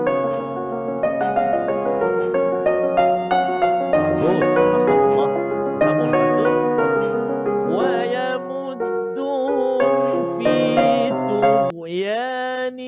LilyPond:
<<
  \new Staff \with { instrumentName = "Grand piano" } { \time 6/8 \key fis \major \tempo 4. = 62 cis''4. dis''16 fis''16 eis''16 dis''16 cis''16 b'16 | ais'8 cis''8 dis''8 eis''8 fis''8 eis''8 | dis''8. cis''16 b'8 gis'4. | dis''8 cis''8 b'8 ais'4 gis'8 |
fis'4. <fis' ais'>4 <gis' b'>8 | \key des \major <aes' des''>4 <c'' ees''>8 <des'' f''>4 <des'' f''>8 | }
  \new Staff \with { instrumentName = "Grand piano" } { \time 6/8 \key fis \major cis16 ais16 cis'16 fis'16 ais16 cis'16 cis16 gis16 cis'16 eis'16 gis16 cis'16 | fis16 fis16 cis'16 fis'16 fis16 cis'16 fis16 fis16 cis'16 fis'16 fis16 cis'16 | dis16 fis16 b16 fis'16 fis16 b16 cis16 gis16 cis'16 eis'16 gis16 cis'16 | dis16 b16 fis'16 b16 fis'16 b16 cis16 gis16 b16 cis'16 gis16 b16 |
<fis cis'>4. r4. | \key des \major des8 f8 ees8 des8 c8 des8 | }
>>